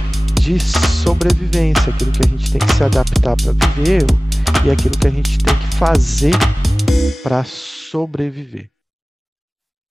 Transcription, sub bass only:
0.00 0.11 G#1 medium
0.14 0.71 G#1 medium
0.75 1.18 D#2 medium
1.21 1.29 G#1 medium
1.30 1.98 G#1 medium
2.00 2.57 G#1 medium
2.61 2.94 G#2 medium
2.93 3.13 D#1 medium
3.16 3.84 G#1 loud
3.86 4.43 G#1 medium
4.47 4.90 D#2 loud
4.93 5.01 G#1 medium
5.02 5.70 G#1 loud
5.72 6.29 G#1 medium
6.33 6.52 G#2 medium
6.56 6.66 F#1 loud
6.65 6.85 G#2 medium
6.88 7.10 C#2 medium

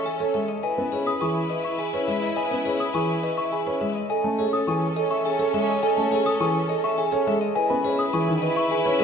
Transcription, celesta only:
0.00 0.10 C#6 medium
0.06 0.25 G#5 medium
0.63 0.82 G#5 medium
1.07 1.26 D#6 medium
1.21 1.40 C#6 medium
1.65 1.83 C#6 medium
1.79 1.98 G#5 medium
2.36 2.55 G#5 medium
2.80 2.99 D#6 medium
2.94 3.13 C#6 medium
3.38 3.56 C#6 medium
3.52 3.71 G#5 medium
4.10 4.29 G#5 medium
4.24 4.43 A5 medium
4.53 4.72 D#6 medium
4.67 4.86 C#6 medium
5.11 5.29 C#6 medium
5.25 5.44 G#5 medium
5.83 6.02 G#5 medium
5.97 6.16 A5 medium
6.26 6.45 D#6 medium
6.41 6.59 C#6 medium
6.84 7.03 C#6 medium
6.98 7.17 G#5 medium
7.55 7.74 G#5 medium
7.70 7.89 B5 medium
7.99 8.18 D#6 medium
8.13 8.32 C#6 medium
8.57 8.76 C#6 medium
8.71 8.90 G#5 medium

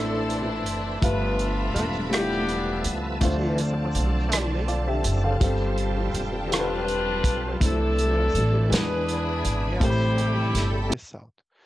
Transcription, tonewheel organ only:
0.00 0.99 E3 soft
0.00 0.99 C4 soft
0.00 0.99 D4 soft
0.00 1.02 A4 medium
1.03 3.18 F3 medium
1.03 1.09 A#3 soft
1.03 3.18 A4 medium
1.03 3.18 E5 soft
1.10 3.22 B3 soft
3.20 3.28 E3 soft
3.20 5.37 C4 medium
3.20 5.37 D4 medium
3.20 5.37 A4 medium
3.27 5.40 F3 medium
5.40 7.57 G3 medium
5.40 7.57 C4 medium
5.40 7.57 F4 medium
5.40 7.57 A4 medium
7.60 8.69 E3 medium
7.60 8.71 C4 soft
7.60 8.69 D4 soft
7.60 8.71 A4 medium
8.70 9.80 E3 medium
8.70 9.80 B3 medium
8.70 9.80 D4 soft
8.70 9.81 G#4 medium
9.81 10.94 C3 soft
9.81 10.94 G3 medium
9.81 10.94 A3 soft
9.81 10.94 A4 medium

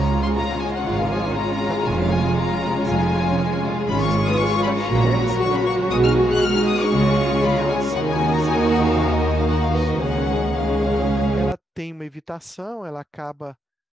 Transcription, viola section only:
0.00 3.85 G#3 medium
0.00 3.85 F4 medium
3.89 4.87 G#3 medium
3.89 4.87 F4 medium
4.89 5.89 F#3 medium
4.89 6.92 F#4 medium
5.91 7.94 G#3 medium
6.93 7.94 F4 medium
7.93 9.44 D#3 medium
7.93 9.44 D#4 medium
9.49 10.00 D#3 soft
9.49 10.01 D#4 soft
10.01 10.53 G#3 soft
10.01 10.53 C#4 soft
10.54 11.52 G#3 soft
10.54 11.52 C#4 medium

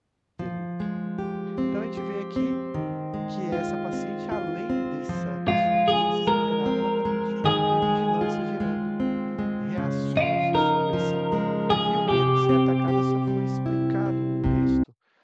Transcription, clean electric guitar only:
5.48 5.89 F4 medium
5.88 6.24 G#4 medium
6.27 7.45 A#4 medium
7.46 8.29 G#4 medium
10.17 10.57 F4 medium
10.55 11.67 A#4 medium
11.70 12.08 G#4 medium
12.09 13.22 G4 medium

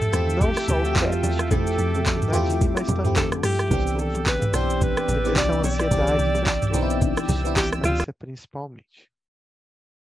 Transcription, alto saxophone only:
0.00 0.43 A4 loud
0.42 0.68 G4 loud
0.69 0.98 G4 loud
0.96 1.39 F4 medium
1.40 1.50 F4 medium
1.51 2.57 A4 loud
3.17 3.29 A4 medium
3.45 4.01 G4 loud
4.00 4.27 A4 medium
4.28 4.57 B4 loud
4.55 4.84 C5 loud
4.83 5.37 B4 loud
5.38 5.63 D5 loud
5.65 7.26 D5 loud
7.57 7.70 G4 loud
7.85 8.04 F4 loud

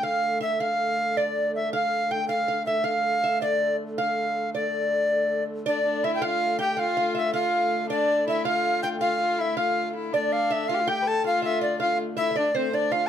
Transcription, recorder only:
0.03 0.41 F5 medium
0.42 0.62 E5 medium
0.60 1.19 F5 medium
1.17 1.54 D5 medium
1.55 1.72 E5 medium
1.74 2.13 F5 medium
2.11 2.27 G5 medium
2.28 2.63 F5 medium
2.66 2.86 E5 medium
2.84 3.41 F5 medium
3.42 3.76 D5 medium
3.98 4.50 F5 medium
4.54 5.44 D5 medium
5.68 6.06 D5 medium
6.04 6.14 E5 medium
6.15 6.26 G5 medium
6.25 6.60 F5 medium
6.60 6.81 G5 medium
6.79 7.16 F5 medium
7.17 7.33 E5 medium
7.34 7.86 F5 medium
7.91 8.25 D5 medium
8.29 8.45 E5 medium
8.45 8.80 F5 medium
8.83 8.89 G5 loud
9.01 9.42 F5 medium
9.41 9.57 E5 medium
9.58 9.89 F5 medium
10.14 10.34 D5 medium
10.32 10.53 F5 loud
10.52 10.70 E5 medium
10.68 10.90 F5 medium
10.88 11.09 G5 medium
11.07 11.25 A5 loud
11.26 11.43 F5 medium
11.44 11.61 E5 medium
11.62 11.79 D5 medium
11.79 11.97 F5 loud
12.17 12.38 E5 loud
12.37 12.57 D5 medium
12.56 12.76 C5 medium
12.74 12.94 D5 medium
12.92 13.08 F5 medium

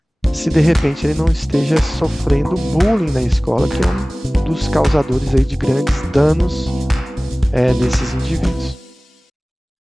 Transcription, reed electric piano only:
0.24 1.50 A3 medium
0.24 1.50 C4 medium
0.24 1.51 D4 medium
0.24 1.51 F4 medium
0.24 1.51 C5 loud
1.52 2.27 A3 medium
1.52 2.27 C4 medium
1.52 2.28 D4 medium
1.52 2.28 F4 medium
1.52 2.28 C5 medium
2.29 3.55 G3 medium
2.29 3.56 B3 medium
2.29 3.56 C4 medium
2.29 3.56 E4 medium
2.29 3.56 B4 loud
3.57 4.32 G3 medium
3.57 4.32 B3 medium
3.57 4.33 C4 medium
3.57 4.33 E4 medium
3.57 4.33 B4 medium
4.35 5.60 G3 medium
4.35 5.61 B3 medium
4.35 5.61 D4 medium
4.35 5.61 F4 medium
4.35 5.62 B4 loud
5.63 6.37 G3 medium
5.63 6.38 B3 medium
5.63 6.38 D4 medium
5.63 6.38 F4 medium
5.63 6.38 B4 medium
6.39 7.65 G3 medium
6.39 7.66 B3 medium
6.39 7.66 C4 medium
6.39 7.66 E4 medium
6.39 7.66 B4 loud
7.67 8.42 G3 medium
7.67 8.42 B3 medium
7.67 8.43 C4 medium
7.67 8.43 E4 medium
7.67 8.43 B4 medium
8.44 8.64 G3 medium
8.44 8.65 B3 medium
8.44 8.65 C4 medium
8.44 8.66 E4 medium
8.44 8.66 B4 loud

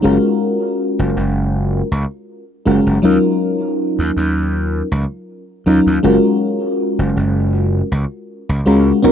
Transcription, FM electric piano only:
0.02 1.86 G#3 medium
0.02 1.87 C#4 medium
0.02 1.87 F4 medium
0.02 1.87 F#4 medium
0.02 1.88 A#4 loud
2.65 2.99 G#3 medium
2.65 2.99 C#4 medium
2.65 3.00 F4 medium
2.65 3.00 F#4 medium
2.65 3.00 A#4 medium
3.02 4.86 F#3 medium
3.02 4.87 C#4 medium
3.02 4.87 D#4 medium
3.02 4.87 F4 medium
3.02 4.88 A#4 loud
5.66 6.00 F#3 medium
5.66 6.00 C#4 medium
5.66 6.00 D#4 medium
5.66 6.00 F4 medium
5.66 6.00 A#4 medium
6.03 7.87 G#3 medium
6.03 7.87 C#4 medium
6.03 7.88 F4 medium
6.03 7.88 F#4 medium
6.03 7.88 A#4 loud
8.66 8.99 G#3 medium
8.66 9.00 C#4 medium
8.66 9.00 F4 medium
8.66 9.00 F#4 medium
8.66 9.00 A#4 medium
9.02 9.12 B3 loud
9.02 9.12 C#4 medium
9.02 9.12 D#4 medium
9.02 9.12 F#4 medium
9.02 9.12 A#4 loud

